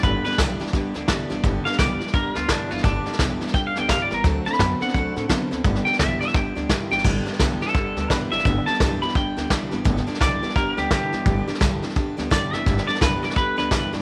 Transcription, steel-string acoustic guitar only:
X:1
M:4/4
L:1/8
Q:"Swing" 1/4=171
K:G
V:1 name="Steel-string acoustic guitar"
[G,,D,G,B,DG] [G,B,DG] [G,,D,G,B,DG] [G,B,DG] [G,B,DG] [G,B,DG] [G,,D,G,B,DG] [G,B,DG] | [G,,D,G,B,DG] [G,B,DG] [G,,D,G,B,DG] [G,B,DG] [G,B,DG] [G,B,DG] [G,,D,G,B,DG] [G,B,DG] | [G,,D,G,B,DG] [G,B,DG] [G,,D,G,B,DG] [G,B,DG] [G,B,DG] [G,B,DG] [G,,D,G,B,DG] [G,B,DG] | [D,F,CDA] [CDA] [D,F,CDA] [CDA] [F,CDA] [CDA] [D,F,CDA] [CDA] |
[G,,D,G,B,DG] [G,B,DG] [G,,D,G,B,DG] [G,B,DG] [G,B,DG] [G,B,DG] [G,,D,G,B,DG] [G,B,DG] | [G,,D,G,B,DG] [G,B,DG] [G,,D,G,B,DG] [G,B,DG] [G,B,DG] [G,B,DG] [G,,D,G,B,DG] [G,B,DG] | [G,,D,G,B,DG] [G,B,DG] [G,,D,G,B,DG] [G,B,DG] [G,B,DG] [G,B,DG] [G,,D,G,B,DG] [G,B,DG] | [G,,D,G,B,DG] [G,B,DG] [G,,D,G,B,DG] [G,B,DG] [G,B,DG] [G,B,DG] [G,,D,G,B,DG] [G,B,DG] |
[G,,D,G,B,DG] [G,B,DG] [G,,D,G,B,DG] [G,B,DG] [G,B,DG] [G,B,DG] [G,,D,G,B,DG] [G,B,DG] | [G,,D,G,B,DG] [G,B,DG] [G,,D,G,B,DG] [G,B,DG] [G,B,DG] [G,B,DG] [G,,D,G,B,DG] [G,B,DG] |]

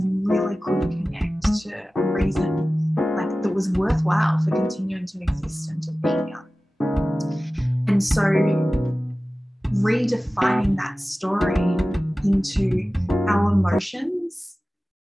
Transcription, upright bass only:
X:1
M:4/4
L:1/8
Q:"Swing" 1/4=156
K:Ebm
V:1 name="Upright bass" clef=bass
z4 =E, ^C, E, ^G, | z3 D, E,3 z | z3 D, E,3 z | z3 D, E,3 z |
z4 ^D,3 =B,,- | =B,, z ^D,3 B,,2 z | z2 C,3 A,, C, D,- | D, z2 _F, =F, G, E, =D, |
D, C, A,, F,, G,,3 z |]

